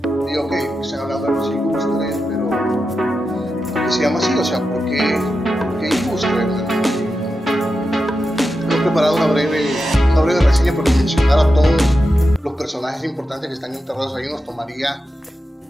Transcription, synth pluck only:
\new Staff \with { instrumentName = "Synth pluck" } { \time 4/4 \key cis \minor \tempo 4 = 97 <cis' e' gis'>8. <cis' e' gis'>16 r4 <cis' e' gis'>16 r8 <cis' e' gis'>16 r4 | <b dis' fis'>8. <b dis' fis'>16 r4 <b dis' fis'>16 r8 <b dis' fis'>16 r4 | <a fis' gis'>8. <a fis' gis'>16 r4 <a fis' gis'>16 r8 <a fis' gis'>16 r4 | <a cis' gis'>8. <a cis' gis'>16 r4 <a cis' gis'>16 r8 <a cis' gis'>16 r4 |
<cis' e' gis'>8. <cis' e' gis'>16 r4 <cis' e' gis'>16 r8 <cis' e' gis'>16 r4 | }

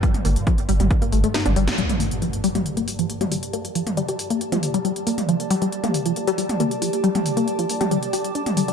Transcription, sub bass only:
\new Staff \with { instrumentName = "Sub bass" } { \clef bass \time 4/4 \key g \minor \tempo 4 = 137 r16 g,,16 g,,16 r8 g,,16 g,,16 g,,16 r16 g,,16 g,,16 r8 g,,16 g,,16 r16 | r1 | r1 | r1 |
r1 | }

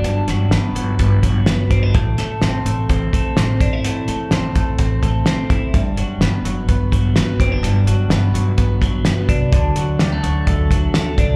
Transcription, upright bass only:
\new Staff \with { instrumentName = "Upright bass" } { \clef bass \time 4/4 \key g \major \tempo 4 = 127 g,,8 g,,8 g,,8 g,,8 g,,8 g,,8 g,,8 g,,8 | a,,8 a,,8 a,,8 a,,8 a,,8 a,,8 a,,8 g,,8 | a,,8 a,,8 a,,8 a,,8 a,,8 a,,8 a,,8 fis,,8 | g,,8 g,,8 g,,8 g,,8 g,,8 g,,8 g,,8 fis,,8 |
g,,8 g,,8 g,,8 g,,8 g,,8 g,,8 g,,8 c,8 | d,8 d,8 d,8 d,8 d,8 d,8 d,8 c,8 | }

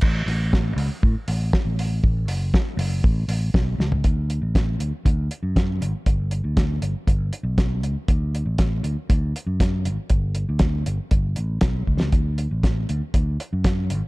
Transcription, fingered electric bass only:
\new Staff \with { instrumentName = "Fingered electric bass" } { \clef bass \time 4/4 \key d \major \tempo 4 = 119 a,,8 a,,4 cis,16 r16 a,16 r16 a,,8 r16 a,,8. | a,,8 fis,,8 r8 fis,,8 a,,8 a,,8 b,,8 cis,8 | d,8. a,,8. d,16 r16 d,8 r16 fis,8. gis,,16 r16 | g,,8. d,8. g,,16 r16 g,,8 r16 b,,8. cis,16 r16 |
d,8. a,,8. d,16 r16 d,8 r16 fis,8. gis,,16 r16 | g,,8. d,8. g,,16 r16 g,,8 a,,8 b,,8 cis,8 | d,8. a,,8. d,16 r16 d,8 r16 fis,8. gis,,16 r16 | }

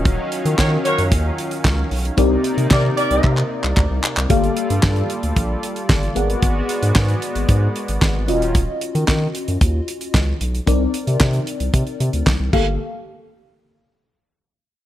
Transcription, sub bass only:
\new Staff \with { instrumentName = "Sub bass" } { \clef bass \time 4/4 \key ees \lydian \tempo 4 = 113 ees,,8 r16 ees16 ees8 r16 ges,16 ees,8 r8 des,8 b,,8 | c,8 r16 c16 c8 r16 c,16 c8 r16 c,16 d,16 c,16 r16 c,16 | g,,8 r16 g,16 g,8 r16 d,16 bes,,8 r8 g,,8 aes,,8 | aes,,8 r16 aes,16 aes,8 r16 aes,,16 aes,8 r16 aes,,16 aes,,8 ees,,8~ |
ees,,8 r16 ees16 ees8 r16 ges,16 ees,8 r8 des,8 b,,8 | c,8 r16 c16 c8 r16 c,16 c16 r16 c16 d,16 c,16 c,16 g,,8 | r1 | }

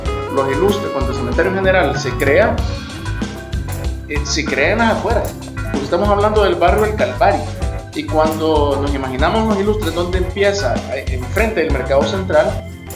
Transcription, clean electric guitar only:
\new Staff \with { instrumentName = "Clean electric guitar" } { \time 4/4 \key gis \minor \tempo 4 = 95 <cis' fis' b'>16 r8 <cis' fis' b'>16 r8. <cis' fis' b'>16 r16 <cis' fis' b'>16 r8 <cis' fis' b'>16 r8 <cis' fis' cis''>16 | <cis' fis' b'>16 r8 <cis' fis' b'>16 r8. <cis' fis' b'>16 r8 <cis' fis' b'>16 r16 <cis' fis' b'>16 r8 <cis' fis' cis''>16 | <cis' fis' b'>16 r8 <cis' fis' b'>16 r8. <cis' fis' b'>16 r8 <cis' fis' b'>16 r16 <cis' fis' b'>16 r8 <cis' fis' cis''>16 | <cis' fis' b'>16 r8 <cis' fis' b'>16 r8. <cis' fis' b'>16 r8 <cis' fis' b'>16 r8. <cis' fis' b'>16 r16 |
<cis' fis' b'>16 r8 <cis' fis' b'>16 r8. <cis' fis' b'>16 r8 <cis' fis' b'>16 r16 <cis' fis' b'>16 r8 <cis' fis' cis''>16 | }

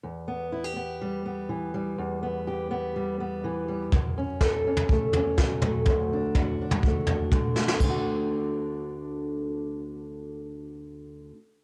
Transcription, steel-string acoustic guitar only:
\new Staff \with { instrumentName = "Steel-string acoustic guitar" } { \time 4/4 \key d \major \tempo 4 = 124 << { r8 b8 e'16 g'16 b8 g8 b4 g8~ | g8 b8 g'8 b8 g8 b4 g8 | r8 cis'8 a'8 cis'8 a8 cis'4 a8 | r8 d'8 fis'8 d'8 a8 d'4 a8 |
<d a d' fis'>1~ | <d a d' fis'>1 | } \\ { e,2. e4 | e,2. e4 | fis,2. fis4 | d,2. d4 |
d,1~ | d,1 | } >> }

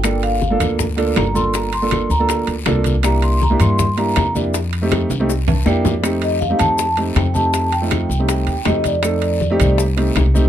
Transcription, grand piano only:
\new Staff \with { instrumentName = "Grand piano" } { \time 4/4 \key f \mixolydian \tempo 4 = 160 << { r1 | r1 | r1 | r2 r8 a''8 g''8 d''8 |
r1 | r1 | r1 | } \\ { <bes d' f' a'>4 r16 <bes d' f' a'>8. r8 <bes d' f' a'>8. r16 <bes d' f' a'>8~ | <bes d' f' a'>8 r16 <bes d' f' a'>8. r16 <bes d' f' a'>8. r8 <bes d' f' a'>8. r16 | <bes d' e' g'>4 r16 <bes d' e' g'>8. r8 <bes d' e' g'>8. r16 <bes d' e' g'>8 | r8. <a c' ees' g'>8. r16 <a c' ees' g'>16 r4 <bes d' e' g'>8. r16 |
<a c' ees' g'>4 r16 <a c' ees' g'>8. r8 <a c' ees' g'>8. r16 <a c' ees' g'>8~ | <a c' ees' g'>8 r16 <a c' ees' f'>8. r16 <a c' ees' g'>8. r8 <a c' ees' g'>8. r16 | <a c' ees' a'>4 r16 <a c' ees' g'>8. r8 <a c' ees' g'>8. r16 <a c' ees' g'>8 | } >> }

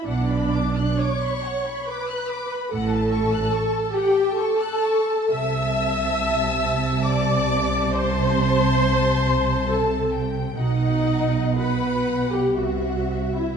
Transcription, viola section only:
\new Staff \with { instrumentName = "Viola section" } { \time 3/4 \key fis \phrygian \tempo 4 = 68 d'4 cis''4 b'4 | a'4. g'8 a'4 | \key a \dorian e''2 d''4 | c''2 a'8 r8 |
dis'4 b'8. g'16 fis'8. e'16 | }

